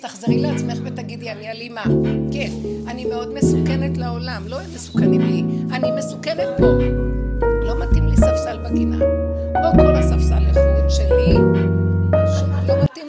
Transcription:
0.27 1.85 G#2 soft
0.27 1.86 D#3 soft
0.27 1.86 B3 soft
0.27 1.86 F#4 soft
0.27 1.86 A#4 soft
1.85 3.42 D2 soft
1.85 3.43 D3 soft
1.85 3.44 C4 soft
1.85 3.44 E4 soft
1.90 3.41 F#4 soft
2.64 3.27 G#4 soft
3.05 3.59 A4 soft
3.42 5.00 E2 soft
3.42 4.96 E3 soft
3.42 5.00 G#3 soft
3.42 5.00 D#4 soft
3.42 5.01 F#4 soft
4.95 6.55 A2 soft
4.95 6.57 E3 soft
4.99 6.58 G3 soft
4.99 6.58 B3 soft
5.03 6.60 C#4 soft
5.03 6.59 F#4 soft
5.83 6.32 D#5 medium
6.38 6.61 C#5 medium
6.59 7.88 G#1 medium
6.59 9.74 C#3 soft
6.59 9.75 G#3 soft
6.59 9.73 B3 soft
6.59 9.75 F#4 soft
6.59 7.36 B4 medium
7.42 8.21 A#4 medium
7.91 8.15 A1 medium
8.18 9.71 D#2 medium
8.22 8.94 D#5 medium
8.70 9.74 A#3 soft
8.70 9.74 D#4 soft
9.01 9.54 C#5 medium
9.55 9.78 F#5 medium
9.72 11.27 C#2 medium
9.72 11.25 E3 soft
9.72 11.31 B3 soft
9.72 11.31 D#4 soft
9.78 11.33 F#4 soft
9.78 10.57 D#5 medium
10.56 11.05 C#5 medium
11.11 11.34 B4 medium
11.26 12.85 E3 soft
11.26 12.86 G3 soft
11.31 12.84 F#2 medium
11.31 12.86 A#3 soft
11.35 12.86 F#4 soft
11.35 12.07 A#4 medium
12.13 12.67 D#5 medium
12.68 12.86 C#5 medium
12.82 12.86 D#3 soft

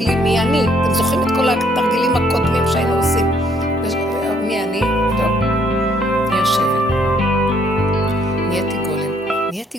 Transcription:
0.00 0.12 G3 medium
0.00 0.65 C4 soft
0.05 0.63 F1 loud
0.05 2.41 F3 medium
0.05 2.43 F3 medium
0.05 2.41 C4 medium
0.05 1.54 E4 medium
0.05 9.52 E5 medium
0.05 2.41 A5 medium
0.09 0.38 G4 medium
0.36 0.94 A3 medium
0.36 0.67 A4 medium
0.65 2.10 F1 medium
0.65 1.24 C4 medium
0.65 1.26 C5 loud
0.95 2.50 A3 medium
1.25 1.83 C4 medium
1.25 1.56 A4 loud
1.54 2.14 E4 medium
1.54 2.15 B4 loud
1.84 2.50 C4 medium
2.14 2.42 F1 medium
2.14 2.44 E4 medium
2.14 2.44 A4 medium
2.43 3.00 E1 loud
2.43 5.94 E3 medium
2.43 7.15 G4 medium
2.43 3.92 G4 medium
2.43 2.75 A4 medium
2.43 4.79 D5 medium
2.43 4.79 B5 medium
2.74 3.32 B3 medium
2.74 3.29 G4 medium
3.03 4.77 E1 medium
3.03 3.61 D4 medium
3.33 4.87 B3 medium
3.62 4.21 D4 medium
3.92 4.51 G4 medium
4.22 4.87 D4 medium
4.52 4.81 G4 medium
4.80 5.38 A1 loud
4.80 7.19 A2 medium
4.80 6.30 G4 medium
4.80 5.11 B4 medium
4.80 7.16 C5 medium
4.80 7.16 A5 medium
5.11 5.70 G3 medium
5.11 5.39 C5 loud
5.41 6.85 A1 medium
5.41 5.99 C4 medium
5.41 6.03 E5 loud
5.71 7.19 G3 medium
6.00 6.58 C4 medium
6.00 6.31 C5 loud
6.30 6.89 G4 medium
6.30 6.92 D5 loud
6.60 7.25 C4 medium
6.89 7.19 F1 medium
6.89 7.19 G4 medium
6.89 7.21 C5 medium
7.18 7.75 G1 loud
7.18 9.52 G3 medium
7.18 9.52 G4 medium
7.18 8.67 G4 medium
7.18 9.52 B4 medium
7.18 7.51 B4 medium
7.18 9.52 B5 medium
7.49 8.07 B3 medium
7.49 8.05 A4 medium
7.78 9.52 G1 medium
7.78 7.93 D4 medium
7.93 8.37 E4 medium
8.08 9.52 B3 medium
8.38 8.97 E4 medium
8.68 9.26 G4 medium
8.98 9.52 E4 medium
9.27 9.52 G4 medium
9.27 9.52 E5 medium

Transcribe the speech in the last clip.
לי מי אני. אתם זוכרים את כל התרגילים הקודמים שהיינו עושים. ו- מי אני? טוב, אני יושבת. נהייתי גולם. נהייתי